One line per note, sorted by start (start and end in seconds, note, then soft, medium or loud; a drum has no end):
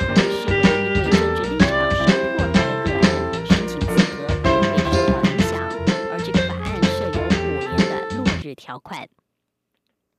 0.00 0.20 C5 loud
0.00 kick loud
0.00 closed hi-hat medium
0.08 0.15 G1 medium
0.08 0.63 A#3 medium
0.08 0.64 D4 medium
0.08 0.64 G4 medium
0.16 0.35 G4 medium
0.16 0.35 A#4 medium
0.16 0.49 A#4 loud
0.16 0.35 D5 loud
0.16 snare loud
0.16 closed hi-hat medium
0.16 tambourine loud
0.33 muted fingered electric bass stroke soft
0.48 0.60 G1 medium
0.48 0.55 G3 medium
0.48 0.55 D4 medium
0.48 1.13 G4 medium
0.48 0.55 A#4 medium
0.48 kick loud
0.48 closed hi-hat medium
0.63 0.88 G2 loud
0.63 1.01 G3 medium
0.63 1.01 D4 medium
0.63 1.01 A#4 loud
0.63 kick medium
0.63 snare loud
0.63 closed hi-hat medium
0.63 tambourine medium
0.95 1.08 D2 medium
0.95 kick medium
0.95 closed hi-hat medium
1.04 1.44 A#3 medium
1.04 1.44 D4 medium
1.04 1.45 G4 medium
1.04 closed hi-hat soft
1.11 1.35 E2 medium
1.11 1.30 G4 medium
1.11 1.46 A4 loud
1.11 1.30 A#4 medium
1.11 1.30 D5 medium
1.11 snare loud
1.11 closed hi-hat medium
1.11 tambourine loud
1.42 1.55 B1 medium
1.42 1.59 A#4 medium
1.42 closed hi-hat medium
1.59 1.84 C2 medium
1.59 1.88 C4 medium
1.59 1.89 E4 medium
1.59 1.89 G4 medium
1.59 2.10 D5 loud
1.59 kick loud
1.59 snare loud
1.59 closed hi-hat loud
1.59 tambourine medium
1.90 kick loud
1.90 closed hi-hat medium
1.99 2.05 C2 medium
1.99 2.53 C4 medium
1.99 2.54 E4 medium
1.99 2.54 G4 medium
2.07 2.25 E4 medium
2.07 2.25 G4 loud
2.07 2.25 C5 medium
2.07 2.42 C5 loud
2.07 snare loud
2.07 closed hi-hat medium
2.07 tambourine loud
2.23 muted fingered electric bass stroke soft
2.38 2.51 E2 medium
2.38 2.45 G3 medium
2.38 2.45 E4 medium
2.38 2.58 A#4 medium
2.38 2.45 C5 medium
2.38 kick medium
2.38 closed hi-hat medium
2.54 2.79 C3 loud
2.54 2.92 G3 medium
2.54 2.92 E4 loud
2.54 2.87 A4 medium
2.54 2.92 C5 medium
2.54 kick medium
2.54 snare loud
2.54 closed hi-hat loud
2.54 tambourine medium
2.85 2.98 G1 medium
2.85 3.05 G4 medium
2.85 kick medium
2.85 closed hi-hat medium
2.94 3.34 C4 medium
2.94 3.34 E4 medium
2.94 3.34 G4 medium
3.00 3.25 E1 loud
3.00 3.20 E4 medium
3.00 3.21 G4 medium
3.00 3.39 A4 loud
3.00 3.21 C5 medium
3.00 snare loud
3.00 closed hi-hat medium
3.00 tambourine loud
3.32 3.45 A1 medium
3.32 closed hi-hat medium
3.38 3.99 A#4 medium
3.49 3.74 A#1 medium
3.49 3.78 D4 medium
3.49 3.78 F4 medium
3.49 3.79 A#4 medium
3.49 kick loud
3.49 snare loud
3.49 closed hi-hat loud
3.49 tambourine medium
3.81 kick loud
3.81 closed hi-hat medium
3.88 3.95 A#1 medium
3.88 4.43 D4 medium
3.88 4.43 F4 medium
3.88 3.92 A4 medium
3.94 4.15 F4 medium
3.94 4.46 A#4 medium
3.94 4.15 A#4 medium
3.94 4.15 D5 medium
3.94 snare loud
3.94 closed hi-hat medium
3.94 tambourine medium
4.12 muted fingered electric bass stroke soft
4.28 4.41 D2 medium
4.28 4.35 F3 medium
4.28 4.35 D4 medium
4.28 4.35 A#4 medium
4.28 kick loud
4.28 snare soft
4.28 closed hi-hat medium
4.44 4.57 C2 loud
4.44 4.82 G3 medium
4.44 4.79 E4 loud
4.44 4.82 E4 loud
4.44 4.79 G4 medium
4.44 4.82 C5 loud
4.44 4.80 C5 loud
4.44 kick loud
4.44 snare medium
4.44 tambourine medium
4.59 4.72 G2 medium
4.59 snare medium
4.77 4.83 E2 medium
4.77 snare medium
4.84 4.90 D2 medium
4.84 5.24 E4 medium
4.84 5.25 G4 medium
4.84 5.25 C5 loud
4.92 5.10 E4 medium
4.92 5.18 F4 medium
4.92 5.11 G4 medium
4.92 5.11 C5 loud
4.92 muted fingered electric bass stroke soft
4.92 mid tom medium
4.92 tambourine loud
5.08 5.20 C2 medium
5.08 floor tom loud
5.16 5.26 F#4 medium
5.23 5.37 C3 loud
5.23 5.41 G4 medium
5.23 snare loud
5.39 5.64 F1 medium
5.39 6.02 E4 medium
5.39 6.02 F4 medium
5.39 5.76 A4 loud
5.39 6.02 A4 medium
5.39 kick medium
5.39 snare loud
5.39 closed hi-hat loud
5.39 tambourine medium
5.70 5.93 A#4 medium
5.70 closed hi-hat medium
5.78 5.85 F1 medium
5.87 6.05 E4 medium
5.87 6.06 A4 medium
5.87 6.06 C5 medium
5.87 snare loud
5.87 closed hi-hat medium
5.87 tambourine medium
5.92 6.25 A4 medium
6.03 muted fingered electric bass stroke soft
6.18 6.31 A1 medium
6.18 snare soft
6.18 closed hi-hat medium
6.23 6.37 A#4 medium
6.34 6.68 F2 loud
6.34 kick medium
6.34 snare loud
6.34 closed hi-hat medium
6.34 tambourine medium
6.38 6.47 C5 loud
6.50 closed hi-hat soft
6.60 6.70 G#4 medium
6.66 6.79 C2 medium
6.66 7.17 A4 loud
6.66 kick medium
6.66 closed hi-hat medium
6.82 7.07 F1 medium
6.82 7.01 E4 medium
6.82 7.01 A4 medium
6.82 7.01 C5 loud
6.82 snare loud
6.82 closed hi-hat medium
6.82 tambourine medium
7.13 7.27 D#1 loud
7.13 7.24 E4 medium
7.13 7.25 F4 medium
7.13 7.34 F4 medium
7.13 7.25 A4 medium
7.13 kick medium
7.13 closed hi-hat medium
7.30 7.55 E2 loud
7.30 7.93 C4 medium
7.30 7.93 G4 medium
7.30 7.68 G4 loud
7.30 7.93 A4 medium
7.30 kick loud
7.30 snare loud
7.30 closed hi-hat loud
7.30 tambourine medium
7.61 closed hi-hat medium
7.66 8.28 A4 medium
7.71 7.77 E2 medium
7.78 7.96 E4 medium
7.78 7.97 G4 medium
7.78 7.97 C5 medium
7.78 snare loud
7.78 closed hi-hat medium
7.78 tambourine loud
7.95 muted fingered electric bass stroke soft
8.10 8.23 G2 medium
8.10 closed hi-hat medium
8.25 8.42 E2 medium
8.25 kick medium
8.25 snare loud
8.25 closed hi-hat medium
8.25 tambourine medium